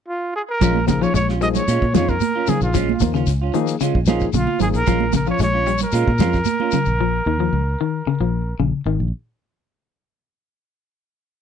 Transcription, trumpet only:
0, 0, Header, 1, 2, 480
1, 0, Start_track
1, 0, Key_signature, -5, "minor"
1, 0, Tempo, 532387
1, 553, Time_signature, 4, 2, 24, 8
1, 10288, End_track
2, 0, Start_track
2, 0, Title_t, "Trumpet"
2, 0, Program_c, 0, 56
2, 76, Note_on_c, 0, 65, 75
2, 298, Note_off_c, 0, 65, 0
2, 321, Note_on_c, 0, 68, 81
2, 375, Note_off_c, 0, 68, 0
2, 447, Note_on_c, 0, 70, 95
2, 774, Note_off_c, 0, 70, 0
2, 795, Note_on_c, 0, 70, 83
2, 928, Note_on_c, 0, 73, 89
2, 941, Note_off_c, 0, 70, 0
2, 1036, Note_off_c, 0, 73, 0
2, 1042, Note_on_c, 0, 73, 90
2, 1149, Note_off_c, 0, 73, 0
2, 1290, Note_on_c, 0, 75, 96
2, 1342, Note_off_c, 0, 75, 0
2, 1406, Note_on_c, 0, 73, 88
2, 1735, Note_off_c, 0, 73, 0
2, 1765, Note_on_c, 0, 73, 83
2, 1889, Note_on_c, 0, 70, 95
2, 1903, Note_off_c, 0, 73, 0
2, 2247, Note_on_c, 0, 68, 80
2, 2260, Note_off_c, 0, 70, 0
2, 2363, Note_off_c, 0, 68, 0
2, 2369, Note_on_c, 0, 65, 70
2, 2812, Note_off_c, 0, 65, 0
2, 3929, Note_on_c, 0, 65, 77
2, 4146, Note_off_c, 0, 65, 0
2, 4168, Note_on_c, 0, 68, 79
2, 4221, Note_off_c, 0, 68, 0
2, 4292, Note_on_c, 0, 70, 102
2, 4617, Note_off_c, 0, 70, 0
2, 4647, Note_on_c, 0, 70, 83
2, 4756, Note_off_c, 0, 70, 0
2, 4778, Note_on_c, 0, 73, 91
2, 4877, Note_off_c, 0, 73, 0
2, 4896, Note_on_c, 0, 73, 100
2, 5224, Note_off_c, 0, 73, 0
2, 5256, Note_on_c, 0, 70, 87
2, 7725, Note_off_c, 0, 70, 0
2, 10288, End_track
0, 0, End_of_file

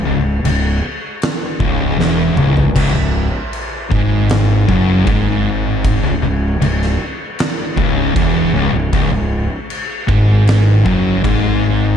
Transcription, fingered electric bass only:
0, 0, Header, 1, 2, 480
1, 0, Start_track
1, 0, Key_signature, 4, "minor"
1, 0, Tempo, 771208
1, 1718, Time_signature, 4, 2, 24, 8
1, 7445, End_track
2, 0, Start_track
2, 0, Title_t, "Fingered electric bass"
2, 0, Program_c, 0, 33
2, 30, Note_on_c, 0, 25, 80
2, 257, Note_off_c, 0, 25, 0
2, 268, Note_on_c, 0, 25, 79
2, 496, Note_off_c, 0, 25, 0
2, 993, Note_on_c, 0, 25, 91
2, 1218, Note_off_c, 0, 25, 0
2, 1222, Note_on_c, 0, 28, 89
2, 1453, Note_off_c, 0, 28, 0
2, 1464, Note_on_c, 0, 25, 100
2, 1579, Note_off_c, 0, 25, 0
2, 1583, Note_on_c, 0, 25, 71
2, 1702, Note_off_c, 0, 25, 0
2, 1716, Note_on_c, 0, 25, 100
2, 1824, Note_off_c, 0, 25, 0
2, 1828, Note_on_c, 0, 25, 87
2, 2056, Note_off_c, 0, 25, 0
2, 2434, Note_on_c, 0, 32, 81
2, 2891, Note_off_c, 0, 32, 0
2, 2917, Note_on_c, 0, 30, 92
2, 3141, Note_off_c, 0, 30, 0
2, 3153, Note_on_c, 0, 32, 79
2, 3731, Note_off_c, 0, 32, 0
2, 3753, Note_on_c, 0, 25, 82
2, 3861, Note_off_c, 0, 25, 0
2, 3865, Note_on_c, 0, 25, 78
2, 4095, Note_off_c, 0, 25, 0
2, 4102, Note_on_c, 0, 25, 81
2, 4333, Note_off_c, 0, 25, 0
2, 4839, Note_on_c, 0, 25, 96
2, 5062, Note_off_c, 0, 25, 0
2, 5077, Note_on_c, 0, 28, 83
2, 5301, Note_off_c, 0, 28, 0
2, 5308, Note_on_c, 0, 25, 96
2, 5425, Note_off_c, 0, 25, 0
2, 5427, Note_on_c, 0, 25, 77
2, 5544, Note_off_c, 0, 25, 0
2, 5555, Note_on_c, 0, 25, 98
2, 5661, Note_off_c, 0, 25, 0
2, 5665, Note_on_c, 0, 25, 91
2, 5894, Note_off_c, 0, 25, 0
2, 6275, Note_on_c, 0, 32, 93
2, 6731, Note_off_c, 0, 32, 0
2, 6757, Note_on_c, 0, 30, 92
2, 6980, Note_off_c, 0, 30, 0
2, 6997, Note_on_c, 0, 32, 79
2, 7445, Note_off_c, 0, 32, 0
2, 7445, End_track
0, 0, End_of_file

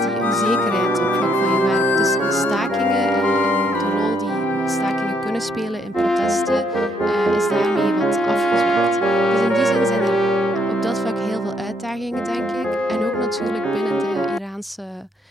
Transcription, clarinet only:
0, 0, Header, 1, 2, 480
1, 0, Start_track
1, 0, Key_signature, -4, "minor"
1, 0, Tempo, 498753
1, 1166, Time_signature, 3, 2, 24, 8
1, 3096, Tempo, 545951
1, 5496, Tempo, 522193
1, 6456, Tempo, 504626
1, 9336, Tempo, 526778
1, 11256, Tempo, 504626
1, 13403, End_track
2, 0, Start_track
2, 0, Title_t, "Clarinet"
2, 0, Program_c, 0, 71
2, 0, Note_on_c, 0, 61, 73
2, 112, Note_on_c, 0, 58, 68
2, 126, Note_off_c, 0, 61, 0
2, 223, Note_off_c, 0, 58, 0
2, 230, Note_on_c, 0, 61, 77
2, 348, Note_on_c, 0, 58, 68
2, 362, Note_off_c, 0, 61, 0
2, 468, Note_on_c, 0, 61, 78
2, 482, Note_off_c, 0, 58, 0
2, 585, Note_on_c, 0, 58, 65
2, 599, Note_off_c, 0, 61, 0
2, 697, Note_off_c, 0, 58, 0
2, 702, Note_on_c, 0, 65, 78
2, 817, Note_on_c, 0, 62, 77
2, 831, Note_off_c, 0, 65, 0
2, 935, Note_on_c, 0, 65, 85
2, 950, Note_off_c, 0, 62, 0
2, 1049, Note_on_c, 0, 62, 80
2, 1064, Note_off_c, 0, 65, 0
2, 1167, Note_off_c, 0, 62, 0
2, 1172, Note_on_c, 0, 64, 83
2, 1287, Note_on_c, 0, 67, 84
2, 1302, Note_off_c, 0, 64, 0
2, 1404, Note_on_c, 0, 64, 86
2, 1419, Note_off_c, 0, 67, 0
2, 1521, Note_on_c, 0, 67, 80
2, 1535, Note_off_c, 0, 64, 0
2, 1634, Note_off_c, 0, 67, 0
2, 1640, Note_on_c, 0, 64, 79
2, 1766, Note_on_c, 0, 67, 73
2, 1780, Note_off_c, 0, 64, 0
2, 1885, Note_on_c, 0, 64, 80
2, 1899, Note_off_c, 0, 67, 0
2, 2006, Note_on_c, 0, 67, 68
2, 2020, Note_off_c, 0, 64, 0
2, 2122, Note_off_c, 0, 67, 0
2, 2134, Note_on_c, 0, 65, 70
2, 2242, Note_on_c, 0, 61, 75
2, 2257, Note_off_c, 0, 65, 0
2, 2362, Note_on_c, 0, 65, 77
2, 2376, Note_off_c, 0, 61, 0
2, 2485, Note_on_c, 0, 61, 84
2, 2499, Note_off_c, 0, 65, 0
2, 2605, Note_off_c, 0, 61, 0
2, 2611, Note_on_c, 0, 61, 84
2, 3564, Note_on_c, 0, 62, 76
2, 3577, Note_off_c, 0, 61, 0
2, 3898, Note_off_c, 0, 62, 0
2, 4039, Note_on_c, 0, 60, 72
2, 5238, Note_off_c, 0, 60, 0
2, 5507, Note_on_c, 0, 56, 71
2, 5613, Note_off_c, 0, 56, 0
2, 5750, Note_on_c, 0, 56, 74
2, 5855, Note_off_c, 0, 56, 0
2, 5985, Note_on_c, 0, 56, 62
2, 6091, Note_off_c, 0, 56, 0
2, 6225, Note_on_c, 0, 56, 69
2, 6331, Note_off_c, 0, 56, 0
2, 6459, Note_on_c, 0, 56, 59
2, 6569, Note_off_c, 0, 56, 0
2, 6702, Note_on_c, 0, 56, 70
2, 6811, Note_off_c, 0, 56, 0
2, 6945, Note_on_c, 0, 56, 72
2, 7054, Note_off_c, 0, 56, 0
2, 7187, Note_on_c, 0, 56, 79
2, 7296, Note_off_c, 0, 56, 0
2, 7426, Note_on_c, 0, 56, 67
2, 7534, Note_off_c, 0, 56, 0
2, 7666, Note_on_c, 0, 56, 75
2, 7773, Note_off_c, 0, 56, 0
2, 7902, Note_on_c, 0, 58, 70
2, 8010, Note_off_c, 0, 58, 0
2, 8129, Note_on_c, 0, 58, 86
2, 8239, Note_off_c, 0, 58, 0
2, 8372, Note_on_c, 0, 55, 80
2, 8814, Note_off_c, 0, 55, 0
2, 8841, Note_on_c, 0, 55, 75
2, 9320, Note_off_c, 0, 55, 0
2, 9333, Note_on_c, 0, 55, 69
2, 9804, Note_off_c, 0, 55, 0
2, 9813, Note_on_c, 0, 55, 64
2, 10991, Note_off_c, 0, 55, 0
2, 11258, Note_on_c, 0, 56, 60
2, 11368, Note_off_c, 0, 56, 0
2, 11502, Note_on_c, 0, 56, 52
2, 11611, Note_off_c, 0, 56, 0
2, 11750, Note_on_c, 0, 56, 53
2, 11857, Note_off_c, 0, 56, 0
2, 11988, Note_on_c, 0, 56, 51
2, 12095, Note_off_c, 0, 56, 0
2, 12227, Note_on_c, 0, 56, 53
2, 12333, Note_off_c, 0, 56, 0
2, 12461, Note_on_c, 0, 56, 61
2, 12568, Note_off_c, 0, 56, 0
2, 12696, Note_on_c, 0, 61, 56
2, 12805, Note_off_c, 0, 61, 0
2, 12940, Note_on_c, 0, 61, 62
2, 13047, Note_off_c, 0, 61, 0
2, 13177, Note_on_c, 0, 61, 58
2, 13284, Note_off_c, 0, 61, 0
2, 13403, End_track
0, 0, End_of_file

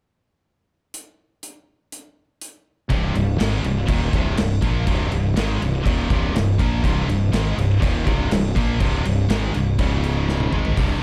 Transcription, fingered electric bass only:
0, 0, Header, 1, 2, 480
1, 0, Start_track
1, 0, Tempo, 492207
1, 914, Time_signature, 4, 2, 24, 8
1, 10755, End_track
2, 0, Start_track
2, 0, Title_t, "Fingered electric bass"
2, 0, Program_c, 0, 33
2, 2828, Note_on_c, 0, 24, 91
2, 3054, Note_off_c, 0, 24, 0
2, 3076, Note_on_c, 0, 24, 80
2, 3298, Note_off_c, 0, 24, 0
2, 3313, Note_on_c, 0, 32, 84
2, 3536, Note_off_c, 0, 32, 0
2, 3551, Note_on_c, 0, 24, 77
2, 3775, Note_off_c, 0, 24, 0
2, 3789, Note_on_c, 0, 27, 91
2, 4014, Note_off_c, 0, 27, 0
2, 4031, Note_on_c, 0, 24, 89
2, 4255, Note_off_c, 0, 24, 0
2, 4282, Note_on_c, 0, 24, 82
2, 4501, Note_off_c, 0, 24, 0
2, 4510, Note_on_c, 0, 34, 81
2, 4734, Note_off_c, 0, 34, 0
2, 4747, Note_on_c, 0, 24, 92
2, 4973, Note_off_c, 0, 24, 0
2, 4993, Note_on_c, 0, 24, 76
2, 5216, Note_off_c, 0, 24, 0
2, 5235, Note_on_c, 0, 32, 94
2, 5457, Note_off_c, 0, 32, 0
2, 5476, Note_on_c, 0, 24, 80
2, 5698, Note_off_c, 0, 24, 0
2, 5711, Note_on_c, 0, 27, 89
2, 5935, Note_off_c, 0, 27, 0
2, 5955, Note_on_c, 0, 24, 87
2, 6177, Note_off_c, 0, 24, 0
2, 6184, Note_on_c, 0, 24, 79
2, 6411, Note_off_c, 0, 24, 0
2, 6427, Note_on_c, 0, 34, 86
2, 6652, Note_off_c, 0, 34, 0
2, 6670, Note_on_c, 0, 24, 97
2, 6894, Note_off_c, 0, 24, 0
2, 6903, Note_on_c, 0, 24, 77
2, 7130, Note_off_c, 0, 24, 0
2, 7143, Note_on_c, 0, 32, 86
2, 7370, Note_off_c, 0, 32, 0
2, 7388, Note_on_c, 0, 24, 74
2, 7613, Note_off_c, 0, 24, 0
2, 7627, Note_on_c, 0, 27, 92
2, 7852, Note_off_c, 0, 27, 0
2, 7868, Note_on_c, 0, 24, 97
2, 8093, Note_off_c, 0, 24, 0
2, 8109, Note_on_c, 0, 24, 85
2, 8333, Note_off_c, 0, 24, 0
2, 8348, Note_on_c, 0, 34, 85
2, 8573, Note_off_c, 0, 34, 0
2, 8584, Note_on_c, 0, 24, 96
2, 8810, Note_off_c, 0, 24, 0
2, 8827, Note_on_c, 0, 24, 77
2, 9052, Note_off_c, 0, 24, 0
2, 9067, Note_on_c, 0, 32, 89
2, 9292, Note_off_c, 0, 32, 0
2, 9312, Note_on_c, 0, 24, 75
2, 9535, Note_off_c, 0, 24, 0
2, 9550, Note_on_c, 0, 25, 91
2, 10232, Note_off_c, 0, 25, 0
2, 10274, Note_on_c, 0, 32, 86
2, 10496, Note_off_c, 0, 32, 0
2, 10507, Note_on_c, 0, 24, 86
2, 10655, Note_off_c, 0, 24, 0
2, 10755, End_track
0, 0, End_of_file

